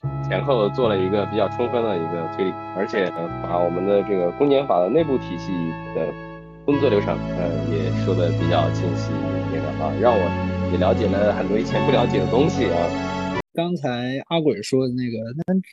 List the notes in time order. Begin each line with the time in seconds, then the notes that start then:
0.03 C#2 E4 E5 G#5
0.84 G#2
1.64 E4 G#4 C#5
3.27 B1 G5
4.12 G4 E5
4.96 A1 E4 C#5 A5
5.86 A4 C#5
6.71 A1 A2 B3 C#4 E4 A4 C#5 E5 B5
7.00 E4
7.29 C#5
7.57 B3 B4 E5
7.85 C#5
7.99 A3
8.14 B4
8.39 E2 C#4 E4 A4 C#5 B5
8.69 E4
8.97 C#5
9.23 G#1 G#2 C#5 E5
9.50 C#5
9.78 B4
10.05 F#1 F#2 A3 C#4 F#4 C#5 A5
10.34 F#4
10.62 C#5
10.88 B3 F#5
11.17 C#5
11.29 A3
11.45 A4
11.70 C#3 F#4 C#5 F#5 A5
12.00 F#4
12.13 C#5
12.27 C#5
12.54 B3 A4 E5 F#5
12.83 C#5
12.93 C#4
13.09 A4
13.34 F#1 F#2 B3 D4 F#4 B4 D5 B5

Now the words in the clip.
前后做了一个比较充分的一个推理，而且把我们的这个公检法的内部体系的工作流程，呃，也说的比较清晰明了啊，让我也了解了很多以前不了解的东西啊。刚才阿鬼说的那个，那